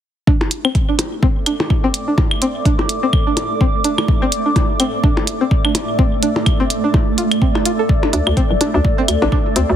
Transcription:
0.27 9.75 A3 medium
0.27 0.35 D4 medium
0.27 kick loud
0.34 9.75 A4 medium
0.41 percussion blips soft
0.51 closed hi-hat medium
0.65 0.67 C4 medium
0.65 claves medium
0.75 kick loud
0.75 closed hi-hat soft
0.89 0.95 D4 medium
0.89 9.75 D5 medium
0.99 9.75 D6 medium
0.99 closed hi-hat medium
0.99 percussion blips soft
1.23 1.26 C4 loud
1.23 kick loud
1.46 1.55 D4 medium
1.46 closed hi-hat medium
1.46 claves medium
1.60 percussion blips soft
1.70 kick medium
1.84 1.86 C4 loud
1.94 closed hi-hat medium
2.08 2.14 D4 medium
2.18 kick loud
2.18 percussion blips soft
2.31 claves medium
2.42 2.45 C4 loud
2.42 closed hi-hat medium
2.65 2.74 D4 medium
2.65 kick loud
2.65 closed hi-hat soft
2.79 percussion blips soft
2.89 closed hi-hat medium
3.03 3.05 C4 loud
3.13 kick loud
3.13 claves medium
3.27 3.33 D4 medium
3.37 closed hi-hat medium
3.37 percussion blips soft
3.61 3.64 C4 loud
3.61 kick loud
3.84 3.93 D4 medium
3.84 closed hi-hat medium
3.98 percussion blips soft
3.98 claves medium
4.08 kick loud
4.22 4.24 C4 loud
4.32 closed hi-hat medium
4.46 4.52 D4 medium
4.56 kick loud
4.56 closed hi-hat soft
4.56 percussion blips soft
4.80 4.83 C4 loud
4.80 closed hi-hat medium
4.80 claves medium
5.03 5.12 D4 medium
5.03 kick loud
5.17 percussion blips soft
5.27 closed hi-hat medium
5.41 5.43 C4 loud
5.51 kick loud
5.65 5.71 D4 medium
5.65 claves medium
5.75 closed hi-hat medium
5.75 percussion blips soft
5.99 6.02 C4 loud
5.99 kick loud
6.23 6.31 D4 medium
6.23 closed hi-hat medium
6.36 percussion blips soft
6.46 kick loud
6.46 closed hi-hat soft
6.46 claves medium
6.60 6.62 C4 loud
6.70 closed hi-hat medium
6.84 6.90 D4 medium
6.94 kick loud
6.94 percussion blips soft
7.18 7.23 F4 medium
7.18 closed hi-hat medium
7.32 closed hi-hat soft
7.32 claves medium
7.42 7.47 C4 medium
7.42 kick loud
7.55 percussion blips soft
7.66 7.71 F4 medium
7.66 closed hi-hat medium
7.79 7.85 A4 medium
7.89 kick loud
8.03 8.09 D4 medium
8.03 percussion blips soft
8.13 8.21 D2 medium
8.13 8.19 D4 medium
8.13 closed hi-hat medium
8.27 8.33 D2 medium
8.27 claves medium
8.37 8.40 C4 loud
8.37 kick loud
8.37 closed hi-hat soft
8.51 8.57 D1 medium
8.61 8.69 D4 medium
8.61 closed hi-hat medium
8.61 percussion blips soft
8.74 8.80 D2 loud
8.74 8.78 D4 medium
8.85 kick loud
8.98 9.01 C4 loud
9.08 9.17 D2 medium
9.08 closed hi-hat medium
9.08 claves medium
9.22 9.28 A1 medium
9.22 9.28 D4 medium
9.22 percussion blips soft
9.32 9.38 D4 medium
9.32 kick medium
9.56 9.64 D2 medium
9.56 9.59 C4 loud
9.56 closed hi-hat medium
9.70 9.75 D2 loud

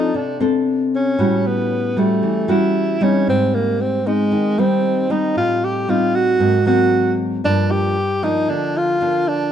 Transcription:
0.00 0.11 F3 medium
0.00 0.36 C4 medium
0.00 0.36 D4 medium
0.00 0.17 D#4 medium
0.00 0.36 A4 medium
0.14 1.16 C3 medium
0.14 0.41 D4 medium
0.40 1.14 C4 medium
0.40 1.14 D4 medium
0.40 1.15 A4 medium
0.95 1.48 C#4 medium
1.19 2.20 A2 medium
1.19 1.92 G3 soft
1.19 1.93 C#4 soft
1.19 1.93 F#4 medium
1.47 2.00 B3 medium
1.97 2.45 G3 medium
1.97 2.52 A3 medium
1.97 2.45 C#4 medium
1.97 2.45 F#4 medium
2.23 3.24 E3 medium
2.48 2.96 G3 medium
2.48 2.97 C#4 medium
2.48 3.05 E4 medium
2.48 2.97 F#4 medium
3.01 4.01 G3 medium
3.01 4.01 C4 medium
3.01 3.28 C#4 medium
3.01 4.01 D#4 medium
3.27 4.29 G#2 medium
3.27 3.56 C4 medium
3.55 3.83 A#3 medium
3.81 4.08 C4 medium
4.06 4.61 G#3 medium
4.06 4.54 C4 medium
4.06 4.54 D#4 medium
4.32 5.33 D#3 medium
4.58 5.06 G3 medium
4.58 5.06 C4 medium
4.58 5.13 C4 medium
4.58 5.06 D#4 medium
5.10 5.84 G3 medium
5.10 5.84 C4 medium
5.10 5.84 D#4 medium
5.10 5.36 D#4 medium
5.36 6.37 A2 medium
5.36 5.66 F4 loud
5.64 5.91 G4 medium
5.88 6.38 G3 medium
5.88 6.38 C4 medium
5.88 6.38 D#4 medium
5.88 6.16 F4 medium
6.15 6.66 F#4 loud
6.39 7.41 G#2 medium
6.39 6.55 F#3 soft
6.39 6.55 A#3 soft
6.39 6.55 C4 medium
6.65 7.40 F#3 medium
6.65 7.40 A#3 medium
6.65 7.40 C4 medium
6.65 7.15 F#4 medium
7.44 8.46 G2 medium
7.44 7.96 F3 medium
7.44 7.96 A#3 medium
7.44 7.73 D4 loud
7.44 7.96 D4 medium
7.71 8.26 G4 loud
8.23 8.97 F3 soft
8.23 8.97 A#3 medium
8.23 8.97 D4 medium
8.23 8.51 D#4 loud
8.49 9.50 D3 medium
8.49 8.79 D4 medium
8.77 9.30 F4 loud
9.01 9.49 F3 medium
9.01 9.49 A#3 medium
9.01 9.49 D4 medium
9.28 9.52 D4 medium

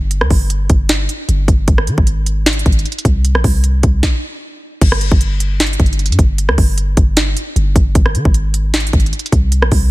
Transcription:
0.00 0.23 G1 loud
0.11 closed hi-hat medium
0.21 0.30 D2 loud
0.21 cross-stick medium
0.30 0.68 G1 loud
0.30 kick medium
0.30 open hi-hat medium
0.50 closed hi-hat medium
0.70 1.07 G1 loud
0.70 kick loud
0.70 closed hi-hat medium
0.89 snare loud
0.89 closed hi-hat medium
1.09 closed hi-hat medium
1.29 1.47 G1 loud
1.29 closed hi-hat medium
1.48 1.67 G1 loud
1.48 kick loud
1.48 closed hi-hat medium
1.68 1.89 G#1 loud
1.68 kick loud
1.68 closed hi-hat medium
1.78 cross-stick medium
1.87 1.97 D#3 loud
1.87 closed hi-hat medium
1.98 2.63 G#1 loud
1.98 kick medium
2.07 closed hi-hat medium
2.26 closed hi-hat medium
2.46 snare loud
2.46 closed hi-hat medium
2.53 closed hi-hat medium
2.59 closed hi-hat medium
2.66 2.85 G#1 loud
2.66 kick loud
2.66 closed hi-hat soft
2.72 closed hi-hat soft
2.79 closed hi-hat medium
2.85 closed hi-hat medium
2.92 closed hi-hat medium
2.99 closed hi-hat medium
3.05 3.37 C2 loud
3.05 kick loud
3.05 closed hi-hat medium
3.25 closed hi-hat medium
3.35 3.44 A#1 loud
3.35 cross-stick medium
3.44 3.82 C2 loud
3.44 kick medium
3.44 open hi-hat medium
3.64 closed hi-hat medium
3.83 4.02 C2 loud
3.83 kick loud
3.83 closed hi-hat medium
4.03 kick loud
4.03 snare medium
4.81 5.10 G1 loud
4.81 kick loud
4.81 closed hi-hat medium
4.81 crash loud
4.92 cross-stick medium
5.01 closed hi-hat medium
5.12 5.77 G1 loud
5.12 kick loud
5.21 closed hi-hat medium
5.40 closed hi-hat medium
5.60 snare loud
5.60 closed hi-hat medium
5.67 closed hi-hat medium
5.73 closed hi-hat medium
5.80 6.11 G1 loud
5.80 kick loud
5.80 closed hi-hat soft
5.86 closed hi-hat soft
5.93 closed hi-hat medium
5.99 closed hi-hat medium
6.06 6.18 G2 loud
6.06 closed hi-hat medium
6.12 closed hi-hat medium
6.19 6.50 G1 loud
6.19 kick loud
6.19 closed hi-hat medium
6.38 closed hi-hat medium
6.49 6.57 D2 loud
6.49 cross-stick medium
6.58 6.96 G1 loud
6.58 kick medium
6.58 open hi-hat medium
6.78 closed hi-hat medium
6.97 7.35 G1 loud
6.97 kick loud
6.97 closed hi-hat medium
7.17 snare loud
7.17 closed hi-hat medium
7.37 closed hi-hat medium
7.56 7.75 G1 loud
7.56 closed hi-hat medium
7.76 7.94 G1 loud
7.76 kick loud
7.76 closed hi-hat medium
7.95 8.16 G#1 loud
7.95 kick loud
7.95 closed hi-hat medium
8.06 cross-stick medium
8.15 8.25 D#3 loud
8.15 closed hi-hat medium
8.25 8.91 G#1 loud
8.25 kick loud
8.34 closed hi-hat medium
8.54 closed hi-hat medium
8.74 snare loud
8.74 closed hi-hat medium
8.80 closed hi-hat medium
8.87 closed hi-hat medium
8.93 9.12 G#1 loud
8.93 kick medium
8.93 closed hi-hat soft
9.00 closed hi-hat medium
9.06 closed hi-hat medium
9.13 closed hi-hat medium
9.19 closed hi-hat medium
9.26 closed hi-hat medium
9.32 9.64 C2 loud
9.32 kick loud
9.32 closed hi-hat medium
9.52 closed hi-hat medium
9.62 9.71 A#1 loud
9.62 cross-stick medium
9.71 9.90 C2 loud
9.71 kick loud
9.71 open hi-hat medium

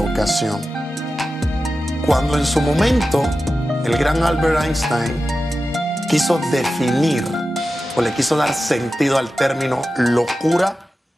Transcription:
0.00 0.27 F1 loud
0.00 0.30 F3 loud
0.00 0.27 G#3 medium
0.00 0.31 G#3 medium
0.00 0.06 C4 medium
0.00 0.30 F4 medium
0.00 0.27 G4 medium
0.00 0.27 F5 medium
0.06 0.29 C4 medium
0.06 0.27 F5 medium
0.06 0.27 F6 medium
0.29 1.19 D#3 loud
0.29 3.89 C4 medium
0.29 2.09 A#4 medium
0.29 3.89 D#5 medium
0.29 0.72 F5 loud
0.29 0.72 F6 medium
0.29 closed hi-hat medium
0.51 1.41 A#3 medium
0.51 closed hi-hat soft
0.63 closed hi-hat medium
0.74 1.87 C4 medium
0.74 1.17 G5 medium
0.74 1.17 G6 medium
0.97 1.64 D#4 medium
0.97 closed hi-hat medium
1.20 2.10 D#3 medium
1.20 1.62 G5 medium
1.20 1.63 G6 medium
1.20 clap loud
1.20 closed hi-hat medium
1.42 1.78 C2 loud
1.42 2.32 A#3 medium
1.42 kick loud
1.42 closed hi-hat medium
1.65 2.78 D#4 medium
1.65 1.86 A#5 medium
1.65 1.86 A#6 medium
1.65 closed hi-hat medium
1.77 2.09 D#2 loud
1.88 2.55 C4 medium
1.88 closed hi-hat medium
2.11 2.76 C2 loud
2.11 3.00 D#3 loud
2.11 3.91 C5 medium
2.11 2.53 F5 loud
2.11 2.54 F6 medium
2.11 kick loud
2.11 closed hi-hat medium
2.33 3.23 A#3 medium
2.33 closed hi-hat medium
2.56 3.69 C4 medium
2.56 2.77 G5 medium
2.56 2.77 G6 medium
2.56 closed hi-hat medium
2.79 2.90 C3 loud
2.79 3.46 D#4 medium
2.79 2.99 A#5 medium
2.79 3.00 A#6 medium
2.79 kick loud
2.79 closed hi-hat medium
2.90 3.14 C2 loud
2.90 kick loud
3.01 3.92 D#3 medium
3.01 3.22 G5 medium
3.01 3.22 G6 medium
3.01 clap loud
3.01 closed hi-hat medium
3.13 3.24 C3 loud
3.24 3.46 D#2 loud
3.24 3.92 A#3 medium
3.24 3.67 F5 medium
3.24 3.67 F6 medium
3.24 kick loud
3.24 closed hi-hat medium
3.32 closed hi-hat medium
3.39 closed hi-hat medium
3.47 3.91 C3 loud
3.47 3.93 D#4 medium
3.47 kick medium
3.47 closed hi-hat medium
3.69 3.93 C4 loud
3.69 3.90 D#5 medium
3.69 3.90 D#6 medium
3.92 4.58 A#1 loud
3.92 4.83 D3 loud
3.92 5.72 D4 medium
3.92 5.72 A#4 medium
3.92 4.35 F5 loud
3.92 7.52 F5 medium
3.92 4.36 F6 medium
3.92 kick loud
3.92 closed hi-hat medium
4.15 5.05 A#3 medium
4.15 closed hi-hat soft
4.27 closed hi-hat medium
4.38 5.51 D4 loud
4.38 4.81 G5 medium
4.38 4.81 G6 medium
4.61 4.82 A#1 loud
4.61 5.28 D5 medium
4.61 kick loud
4.61 closed hi-hat medium
4.83 5.74 D3 medium
4.83 5.26 G#5 medium
4.83 5.26 G#6 medium
4.83 clap loud
4.83 closed hi-hat medium
5.06 5.72 A#1 loud
5.06 5.74 A#3 medium
5.06 kick loud
5.06 closed hi-hat medium
5.29 5.74 D5 loud
5.29 5.49 A#5 medium
5.29 5.50 A#6 medium
5.29 closed hi-hat medium
5.52 5.74 D4 medium
5.52 closed hi-hat medium
5.74 6.64 F3 medium
5.74 7.54 G#3 medium
5.74 7.54 G4 medium
5.74 6.17 F5 loud
5.74 6.18 F6 medium
5.74 closed hi-hat medium
5.97 6.87 G#3 medium
5.97 closed hi-hat medium
6.03 closed hi-hat medium
6.08 closed hi-hat medium
6.14 closed hi-hat medium
6.20 7.32 C4 medium
6.20 6.40 G5 medium
6.20 6.41 G6 medium
6.20 closed hi-hat medium
6.42 7.10 F4 medium
6.42 6.63 A#5 medium
6.42 6.63 A#6 medium
6.42 open hi-hat medium
6.65 7.56 F3 medium
6.65 6.86 G#5 medium
6.65 6.86 G#6 medium
6.65 clap loud
6.65 closed hi-hat medium
6.88 7.56 G#3 medium
6.88 7.31 G5 medium
6.88 7.31 G6 medium
6.88 closed hi-hat medium
7.11 7.56 F4 medium
7.11 closed hi-hat medium
7.18 closed hi-hat medium
7.26 closed hi-hat medium
7.33 7.56 C4 medium
7.33 7.54 F5 medium
7.33 7.54 F6 medium
7.56 7.99 F5 loud
7.56 7.99 F6 medium
7.56 closed hi-hat medium
7.56 crash medium
7.56 downlifter medium
7.79 closed hi-hat soft
7.90 closed hi-hat medium
8.02 8.44 G5 medium
8.02 8.45 G6 medium
8.24 closed hi-hat medium
8.47 8.90 G5 medium
8.47 8.90 G6 medium
8.47 clap loud
8.47 closed hi-hat medium
8.70 closed hi-hat medium
8.92 9.13 A#5 medium
8.92 9.13 A#6 medium
8.92 closed hi-hat medium
9.15 closed hi-hat medium
9.38 9.81 F5 loud
9.38 9.81 F6 medium
9.38 closed hi-hat medium
9.61 closed hi-hat medium
9.83 10.04 G5 medium
9.83 10.04 G6 medium
9.83 closed hi-hat medium
10.06 10.26 A#5 medium
10.06 10.27 A#6 medium
10.06 closed hi-hat medium
10.29 10.49 G5 medium
10.29 10.50 G6 medium
10.29 clap loud
10.29 closed hi-hat medium
10.51 10.69 F5 medium
10.51 10.69 F6 medium
10.51 closed hi-hat medium
10.59 closed hi-hat medium

